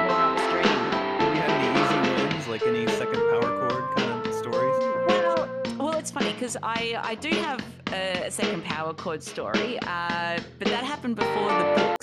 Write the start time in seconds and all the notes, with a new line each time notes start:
Already playing: C4 G4 A4 E5
0.08 E2 E3 G3 C4 G4 A4 C5, hi-hat pedal, open hi-hat
0.36 C4 F4 G4 A4, snare, clap, hi-hat pedal, open hi-hat
0.51 E2
0.64 E2 G3 C4 G4 A4, snare, clap, hi-hat pedal, open hi-hat
0.92 G2 C4 E4 G4 A4, kick, hi-hat pedal, open hi-hat
1.18 F2 F3 A3 C4 E4 F4 A4, kick, snare
1.23 A4
1.34 snare
1.48 E2 E4 G4 A4, snare
1.52 C4
1.62 snare
1.75 A3 C4 E4 F4, snare, clap
1.79 A4
1.90 snare
2.03 F1 C4 E4 A4, snare
2.17 snare
2.31 G1, kick, crash
2.59 A4, closed hi-hat
2.73 G1
2.87 A4, snare, closed hi-hat
3.14 G1 A#4, kick, closed hi-hat
3.42 G2 D5, kick, closed hi-hat
3.70 G1 C5, kick, closed hi-hat
3.97 A#4, snare, closed hi-hat
4.12 A4
4.24 A1, kick, closed hi-hat
4.52 A#1 C5, closed hi-hat
4.81 closed hi-hat
4.95 A#1
5.09 snare, closed hi-hat
5.37 A#1, kick, closed hi-hat
5.65 A#2, kick, closed hi-hat
5.92 A#1, kick, closed hi-hat
6.20 snare, closed hi-hat
6.47 G1, closed hi-hat
6.75 F1, kick, closed hi-hat
7.04 snare, closed hi-hat
7.18 F1
7.32 snare, closed hi-hat
7.59 F1, kick, closed hi-hat
7.87 F2, kick, closed hi-hat
8.15 F1, kick, closed hi-hat
8.42 snare, closed hi-hat
8.69 G1, kick, closed hi-hat
8.98 F1, closed hi-hat
9.27 snare, closed hi-hat
9.40 F1
9.54 snare, closed hi-hat
9.82 F1, kick, closed hi-hat
10.10 C2, kick, closed hi-hat
10.38 E1, kick, closed hi-hat
10.65 snare, closed hi-hat
10.93 F1, closed hi-hat
11.20 G1 G2 D3 G3 A#3 D4 G4 A4 A#4, kick, closed hi-hat
11.48 G3 A#3 D4 F4 A4 D5, snare, closed hi-hat
11.62 G1
11.76 G3 A#3 D4 A4 F5, snare, closed hi-hat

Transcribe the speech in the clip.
more upstream. Have you had any easy wins, like any second power cord kind of stories? Well, well, it's funny because I, I do have a, second power cord story, uh, but that happened before the book.